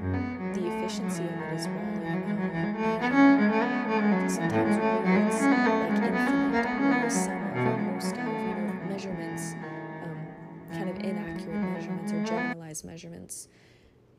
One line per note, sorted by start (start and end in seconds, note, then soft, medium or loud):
0.01 0.14 F#2 medium
0.14 0.39 B3 medium
0.39 0.52 F#3 medium
0.53 0.65 G#3 medium
0.64 0.89 A3 medium
0.89 1.02 G#3 medium
1.01 1.14 F#3 loud
1.14 1.39 E3 medium
1.39 1.52 D#3 medium
1.52 1.65 E3 medium
1.64 1.77 F#3 medium
1.77 2.02 G#3 medium
2.01 2.14 E3 loud
2.13 2.26 F#3 medium
2.25 2.31 G#3 loud
2.38 2.51 F#3 loud
2.51 2.63 E3 loud
2.63 2.76 G#3 loud
2.76 3.00 A3 loud
3.01 3.13 B3 loud
3.13 3.37 C#4 loud
3.38 3.50 G#3 loud
3.51 3.63 A3 loud
3.63 3.87 B3 loud
3.87 3.99 A3 loud
3.99 4.12 G#3 loud
4.11 4.37 F#3 loud
4.38 4.51 E3 loud
4.52 4.64 A2 loud
4.66 4.78 G#3 loud
4.79 5.03 A3 loud
5.03 5.15 F#3 loud
5.15 5.27 G#3 loud
5.28 5.40 A3 loud
5.40 5.52 C#4 loud
5.52 5.64 B3 loud
5.66 5.89 A3 loud
5.89 6.01 G#3 loud
6.01 6.06 A#3 loud
6.13 6.25 B3 loud
6.26 6.51 C#4 loud
6.52 6.64 A#3 loud
6.66 6.77 B3 medium
6.77 6.89 C#4 loud
6.91 7.02 B3 loud
7.02 7.14 A#3 loud
7.14 7.22 F#3 loud
7.40 7.52 G3 medium
7.52 7.64 B2 loud
7.65 7.77 A3 loud
7.78 7.86 G#3 medium
8.02 8.15 F#3 medium
8.15 8.28 B3 medium
8.26 8.54 A3 medium
8.53 8.67 G#3 medium
8.68 8.81 F#3 medium
8.80 8.88 E3 medium
9.07 9.60 E3 medium
9.62 10.15 D#3 medium
10.70 10.82 E3 medium
10.83 10.96 F#3 medium
10.96 11.22 G#3 medium
11.22 11.35 E3 medium
11.35 11.48 F#3 medium
11.48 11.60 G#3 medium
11.62 11.74 F#3 medium
11.74 11.86 E3 medium
11.88 11.93 F#3 medium
11.99 12.24 G#3 medium
12.26 12.38 A3 loud
12.37 12.54 B3 loud